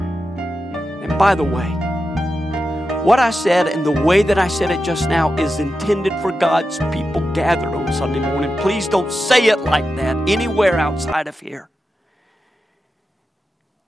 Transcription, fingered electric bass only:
0, 0, Header, 1, 2, 480
1, 0, Start_track
1, 0, Key_signature, -3, "major"
1, 0, Tempo, 715137
1, 726, Time_signature, 4, 2, 24, 8
1, 7468, End_track
2, 0, Start_track
2, 0, Title_t, "Fingered electric bass"
2, 0, Program_c, 0, 33
2, 0, Note_on_c, 0, 41, 70
2, 637, Note_off_c, 0, 41, 0
2, 724, Note_on_c, 0, 39, 82
2, 937, Note_off_c, 0, 39, 0
2, 960, Note_on_c, 0, 39, 70
2, 1386, Note_off_c, 0, 39, 0
2, 1442, Note_on_c, 0, 39, 85
2, 2290, Note_off_c, 0, 39, 0
2, 2645, Note_on_c, 0, 39, 79
2, 2856, Note_off_c, 0, 39, 0
2, 2882, Note_on_c, 0, 39, 70
2, 3305, Note_off_c, 0, 39, 0
2, 3359, Note_on_c, 0, 39, 88
2, 4205, Note_off_c, 0, 39, 0
2, 4565, Note_on_c, 0, 39, 80
2, 4774, Note_off_c, 0, 39, 0
2, 4798, Note_on_c, 0, 39, 74
2, 5221, Note_off_c, 0, 39, 0
2, 5288, Note_on_c, 0, 39, 86
2, 6128, Note_off_c, 0, 39, 0
2, 6480, Note_on_c, 0, 39, 77
2, 6690, Note_off_c, 0, 39, 0
2, 6720, Note_on_c, 0, 39, 73
2, 7143, Note_off_c, 0, 39, 0
2, 7197, Note_on_c, 0, 39, 87
2, 7468, Note_off_c, 0, 39, 0
2, 7468, End_track
0, 0, End_of_file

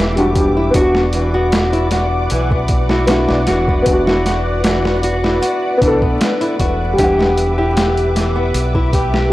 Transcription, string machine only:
0, 0, Header, 1, 2, 480
1, 0, Start_track
1, 0, Tempo, 779221
1, 463, Time_signature, 4, 2, 24, 8
1, 5747, End_track
2, 0, Start_track
2, 0, Title_t, "String machine"
2, 0, Program_c, 0, 50
2, 0, Note_on_c, 0, 71, 89
2, 0, Note_on_c, 0, 76, 76
2, 0, Note_on_c, 0, 86, 92
2, 440, Note_off_c, 0, 71, 0
2, 440, Note_off_c, 0, 76, 0
2, 458, Note_on_c, 0, 74, 77
2, 459, Note_on_c, 0, 71, 85
2, 459, Note_on_c, 0, 78, 74
2, 4275, Note_off_c, 0, 74, 0
2, 4276, Note_off_c, 0, 78, 0
2, 4279, Note_off_c, 0, 86, 0
2, 4306, Note_on_c, 0, 76, 78
2, 4309, Note_on_c, 0, 86, 97
2, 5747, Note_off_c, 0, 71, 0
2, 5747, Note_off_c, 0, 76, 0
2, 5747, Note_off_c, 0, 86, 0
2, 5747, End_track
0, 0, End_of_file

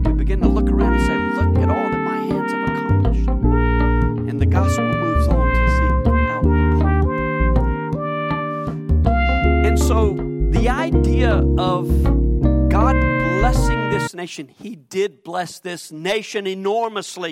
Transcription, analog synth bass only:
0, 0, Header, 1, 2, 480
1, 0, Start_track
1, 0, Tempo, 750000
1, 273, Time_signature, 4, 2, 24, 8
1, 9010, End_track
2, 0, Start_track
2, 0, Title_t, "Analog synth bass"
2, 0, Program_c, 0, 38
2, 38, Note_on_c, 0, 32, 84
2, 240, Note_off_c, 0, 32, 0
2, 276, Note_on_c, 0, 34, 112
2, 684, Note_off_c, 0, 34, 0
2, 759, Note_on_c, 0, 41, 47
2, 814, Note_off_c, 0, 41, 0
2, 899, Note_on_c, 0, 41, 85
2, 1101, Note_off_c, 0, 41, 0
2, 1858, Note_on_c, 0, 43, 90
2, 1940, Note_off_c, 0, 43, 0
2, 1955, Note_on_c, 0, 33, 84
2, 2159, Note_off_c, 0, 33, 0
2, 2196, Note_on_c, 0, 34, 103
2, 2604, Note_off_c, 0, 34, 0
2, 2677, Note_on_c, 0, 41, 43
2, 2732, Note_off_c, 0, 41, 0
2, 2819, Note_on_c, 0, 41, 90
2, 3022, Note_off_c, 0, 41, 0
2, 3297, Note_on_c, 0, 38, 86
2, 3379, Note_off_c, 0, 38, 0
2, 3394, Note_on_c, 0, 34, 88
2, 3514, Note_off_c, 0, 34, 0
2, 3538, Note_on_c, 0, 34, 81
2, 3636, Note_on_c, 0, 36, 86
2, 3646, Note_off_c, 0, 34, 0
2, 3839, Note_off_c, 0, 36, 0
2, 3876, Note_on_c, 0, 38, 91
2, 3995, Note_off_c, 0, 38, 0
2, 4115, Note_on_c, 0, 39, 104
2, 4523, Note_off_c, 0, 39, 0
2, 4595, Note_on_c, 0, 34, 49
2, 4651, Note_off_c, 0, 34, 0
2, 4735, Note_on_c, 0, 34, 90
2, 4939, Note_off_c, 0, 34, 0
2, 5700, Note_on_c, 0, 39, 92
2, 5781, Note_off_c, 0, 39, 0
2, 5797, Note_on_c, 0, 36, 77
2, 6000, Note_off_c, 0, 36, 0
2, 6038, Note_on_c, 0, 38, 98
2, 6445, Note_off_c, 0, 38, 0
2, 6517, Note_on_c, 0, 32, 48
2, 6573, Note_off_c, 0, 32, 0
2, 6656, Note_on_c, 0, 32, 76
2, 6860, Note_off_c, 0, 32, 0
2, 6996, Note_on_c, 0, 37, 92
2, 7404, Note_off_c, 0, 37, 0
2, 7616, Note_on_c, 0, 37, 90
2, 7699, Note_off_c, 0, 37, 0
2, 7715, Note_on_c, 0, 34, 98
2, 7919, Note_off_c, 0, 34, 0
2, 7956, Note_on_c, 0, 36, 98
2, 8364, Note_off_c, 0, 36, 0
2, 8438, Note_on_c, 0, 31, 45
2, 8493, Note_off_c, 0, 31, 0
2, 8579, Note_on_c, 0, 31, 89
2, 8781, Note_off_c, 0, 31, 0
2, 9010, End_track
0, 0, End_of_file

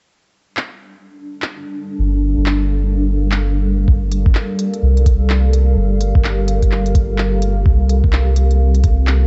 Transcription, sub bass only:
0, 0, Header, 1, 2, 480
1, 0, Start_track
1, 0, Key_signature, -2, "minor"
1, 0, Tempo, 472441
1, 101, Time_signature, 4, 2, 24, 8
1, 9414, End_track
2, 0, Start_track
2, 0, Title_t, "Sub bass"
2, 0, Program_c, 0, 38
2, 2021, Note_on_c, 0, 31, 91
2, 2390, Note_off_c, 0, 31, 0
2, 2410, Note_on_c, 0, 31, 93
2, 3930, Note_off_c, 0, 31, 0
2, 3941, Note_on_c, 0, 31, 89
2, 4409, Note_off_c, 0, 31, 0
2, 4902, Note_on_c, 0, 36, 85
2, 5850, Note_off_c, 0, 36, 0
2, 5858, Note_on_c, 0, 31, 91
2, 6229, Note_off_c, 0, 31, 0
2, 6248, Note_on_c, 0, 31, 95
2, 7769, Note_off_c, 0, 31, 0
2, 7781, Note_on_c, 0, 36, 94
2, 8150, Note_off_c, 0, 36, 0
2, 8167, Note_on_c, 0, 36, 96
2, 9414, Note_off_c, 0, 36, 0
2, 9414, End_track
0, 0, End_of_file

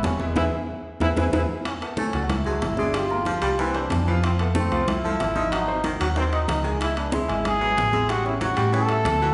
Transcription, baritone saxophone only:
0, 0, Header, 1, 2, 480
1, 0, Start_track
1, 0, Tempo, 322061
1, 540, Time_signature, 4, 2, 24, 8
1, 13916, End_track
2, 0, Start_track
2, 0, Title_t, "Baritone saxophone"
2, 0, Program_c, 0, 67
2, 2954, Note_on_c, 0, 57, 81
2, 3335, Note_off_c, 0, 57, 0
2, 3665, Note_on_c, 0, 56, 70
2, 3917, Note_off_c, 0, 56, 0
2, 4155, Note_on_c, 0, 56, 80
2, 4537, Note_off_c, 0, 56, 0
2, 4868, Note_on_c, 0, 53, 78
2, 4994, Note_off_c, 0, 53, 0
2, 5093, Note_on_c, 0, 55, 82
2, 5222, Note_off_c, 0, 55, 0
2, 5354, Note_on_c, 0, 52, 85
2, 5736, Note_off_c, 0, 52, 0
2, 6074, Note_on_c, 0, 52, 75
2, 6198, Note_off_c, 0, 52, 0
2, 6784, Note_on_c, 0, 57, 80
2, 7170, Note_off_c, 0, 57, 0
2, 7522, Note_on_c, 0, 53, 74
2, 7770, Note_off_c, 0, 53, 0
2, 7979, Note_on_c, 0, 53, 76
2, 8366, Note_off_c, 0, 53, 0
2, 8712, Note_on_c, 0, 51, 81
2, 8837, Note_off_c, 0, 51, 0
2, 8965, Note_on_c, 0, 54, 81
2, 9086, Note_off_c, 0, 54, 0
2, 9190, Note_on_c, 0, 51, 83
2, 9573, Note_off_c, 0, 51, 0
2, 9889, Note_on_c, 0, 51, 72
2, 10019, Note_off_c, 0, 51, 0
2, 10626, Note_on_c, 0, 56, 82
2, 11010, Note_off_c, 0, 56, 0
2, 11340, Note_on_c, 0, 54, 74
2, 11593, Note_off_c, 0, 54, 0
2, 11828, Note_on_c, 0, 56, 77
2, 12211, Note_off_c, 0, 56, 0
2, 12530, Note_on_c, 0, 54, 83
2, 12660, Note_off_c, 0, 54, 0
2, 12767, Note_on_c, 0, 55, 80
2, 12897, Note_off_c, 0, 55, 0
2, 13002, Note_on_c, 0, 52, 83
2, 13393, Note_off_c, 0, 52, 0
2, 13736, Note_on_c, 0, 52, 77
2, 13863, Note_off_c, 0, 52, 0
2, 13916, End_track
0, 0, End_of_file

